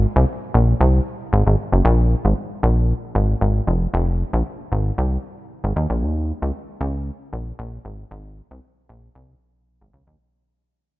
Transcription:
analog synth bass
0.16 C2
0.54 A#1
0.81 C2
1.33 G#1
1.47 G#1
1.72 F#1
1.85 A#1
2.25 G#1
2.63 A#1
3.15 G#1
3.41 G#1
3.67 F1
3.94 F1
4.33 A#1
4.72 G#1
4.98 C2
5.64 G#1
5.76 D#2
5.90 A#1
6.02 D#2
6.42 C#2
6.81 C#2
7.33 A#1
7.59 A#1
7.85 G#1
8.11 G#1
8.51 C2
8.89 A#1
9.15 C2
9.81 G#1
9.93 C#2
10.07 D#2

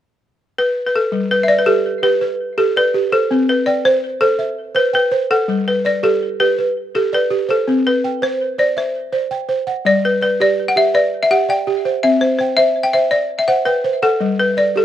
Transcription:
balafon
0.58 B4
0.87 B4
0.96 A4
1.12 G3
1.31 B4
1.43 E5
1.48 D5
1.59 B4
1.66 G4 A4
2.03 G4 B4
2.21 B4
2.58 G4 A4
2.76 B4 D5
2.94 G4
3.12 A4 C5
3.31 C4
3.49 B4
3.66 D5 G5
3.85 C5
4.21 A4 C5
4.39 E5
4.75 B4 C5
4.93 B4 G5
5.11 C5
5.31 A4 F#5
5.48 G3
5.68 B4
5.85 D5
6.03 G4 A4
6.40 G4 B4
6.58 B4
6.95 G4 A4
7.13 B4 D5
7.30 G4
7.49 A4 C5
7.68 C4
7.87 B4
8.04 G5
8.22 C5
8.58 C5 D5
8.77 C5 E5
9.12 C5
9.31 G5
9.49 C5
9.67 F#5
9.85 G3 D5
10.05 B4
10.21 B4 D5
10.40 G4 D5
10.68 F#5
10.76 G4 E5
10.94 B4 D5
11.23 E5
11.31 G4 F#5
11.49 D5 G5
11.67 G4
11.85 C5
12.03 C4 E5
12.21 C5
12.39 C5 G5
12.57 C5 E5
12.83 G5
12.93 C5 E5
13.11 D5 E5
13.39 E5
13.48 C5 F#5
13.65 B4 G5
13.84 C5
14.02 A4 F#5
14.21 G3
14.39 B4
14.57 D5
14.76 G4 A4

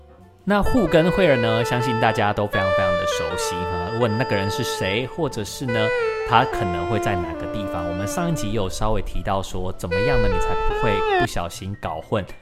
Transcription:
alto saxophone
0.66 A4
0.77 D5
0.87 B4
1.62 A4
1.80 A4
2.53 D5
3.12 B4
3.31 A4
4.01 B4
4.07 A4
5.69 B4
6.05 A4
6.30 A4
6.41 A4
6.52 F4
7.24 E4
7.34 D4
9.92 B4
10.32 A4
10.71 A4
11.20 F4

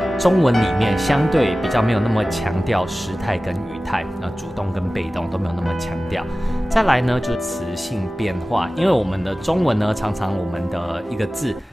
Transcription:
grand piano
Already playing: B1 B2 G3 B3 F#4 G4 B4 D5 F#5
0.00 E4 G4 E5
0.29 B3
0.54 B1 A4 F#5
0.82 F#2 B4 G5
1.07 A3 A4 F#5
1.36 C4 G4 E5
1.64 F#4 D#5
1.96 C4
2.24 E1 E2 G4 E5
2.55 B2
2.84 G3
3.14 B3
3.43 E4
3.70 B3
3.99 G3
4.26 B2
4.56 G3
4.85 B3
5.14 E4
5.41 B3
5.61 E2
5.66 B4
5.95 B2
6.21 G3
6.48 B3
6.71 E4 E5
6.99 G4
7.23 E4 D5
7.52 B3
7.76 E4
8.02 G4
8.28 E4
8.54 B3
8.78 C2 C5
9.05 G2
9.31 G3
9.57 C4
9.81 E4
10.06 G4
10.32 E4
10.55 C4
10.80 E4
11.05 G4
11.30 E4
11.56 C4

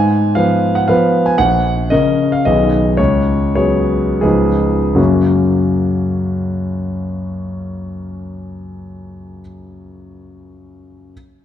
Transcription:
grand piano
Already playing: G#2 G#5
0.35 F3 B3 B4 F5
0.75 F#5
0.88 F3 B3 B4 F5
1.26 G#5
1.38 A#1 F#5
1.90 C#3 C#4 A#4 D#5
2.32 F5
2.45 B1 D#3 B3 G#4 D#5
2.97 C#2 C#5
3.55 F#3 B3 G#4 C#5
4.21 C#2 F3 B3 D#4 G#4
4.95 F#2 C#3 A#3 C#4 F#4

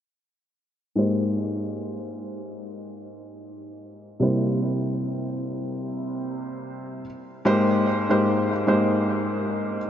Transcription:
felt piano
0.95 G#2 G#3 A#3 G4 C5
4.20 C3 G3 A#3 E4 C5
7.45 G#2 G#3 A#3 G4 C5
8.09 G#2 G#3 A#3 G4 C5
8.67 G#2 G#3 A#3 G4 C5

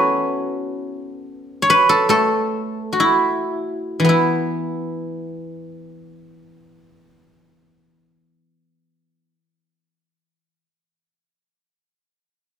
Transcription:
guzheng
Already playing: B3 C#4 E4 F#4 A4 B4 C#5
1.62 C#5
1.70 B4
1.89 A4
2.09 A3 A4
2.93 F#4
3.00 E4
4.00 E3
4.05 B3
4.09 E4

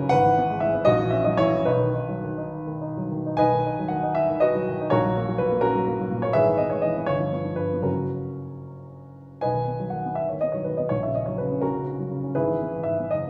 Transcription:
grand piano
Already playing: A#1 C#3 F#3 D#4 F#4 A#4 B4 C#5
0.00 C#4
0.09 G#1 B4 F#5
0.25 E3
0.38 B3
0.50 G#3
0.60 E3 G#4 E5
0.75 B3
0.85 A#1 F#4 D#5
0.99 E3
1.10 C#4 E5
1.24 F#3 D#5
1.37 E3 E4 C#5
1.53 C#4
1.65 B1 D#4 B4
1.81 D#3
1.94 D#4
2.09 F#3
2.24 D#3
2.38 D#4
2.67 D#3
2.81 D#4
2.98 F#3
3.11 D#3
3.26 D#4
3.37 B1 B4 D#5 G#5
3.53 D#3
3.66 D#4
3.79 F#3
3.88 D#3 F#5
4.03 D#4
4.15 E5
4.30 D#3
4.40 D#4 F#4 B4 D#5
4.55 F#3
4.68 D#3
4.81 D#4
4.90 A#1 F#4 A#4 C#5
5.05 F#3
5.17 A#3
5.29 F#3
5.38 A#2 B4
5.52 A#3
5.61 C#4 F#4 A#4
5.75 F#3
5.87 A#3
6.00 F#3
6.11 A#2
6.22 A#3 C#5
6.33 G#1 G#4 B4 E5
6.47 E3
6.58 B3 D#5
6.70 G#3 C#5
6.82 E3 D#5
6.97 B3
7.06 G1 C#5
7.20 F3
7.32 B3
7.45 F3
7.56 G2 B4
7.73 B3
7.80 F#1 C#3 F#3 F#4 A#4
7.84 C#4
9.41 B1 B4 D#5 G#5
9.54 D#3
9.67 B3
9.80 F#3
9.90 D#3 F#5
10.06 B3
10.15 E5
10.29 D#3 C#5
10.41 B3 D#5
10.52 F#3 C#5
10.64 D#3 B4
10.77 B3 D#5
10.89 A#1 C#5
11.03 C#3 E5
11.15 C#4 D#5
11.26 F#3 C#5
11.38 C#3 B4
11.52 C#4
11.61 C#4 F#4 A#4
11.74 C#3
11.87 C#4
11.99 F#3
12.11 C#3
12.23 C#4
12.35 G#1 E4 G#4 B4
12.48 E3
12.62 B3
12.74 E3
12.83 G#2 E5
13.00 B3
13.11 F#1 D#5

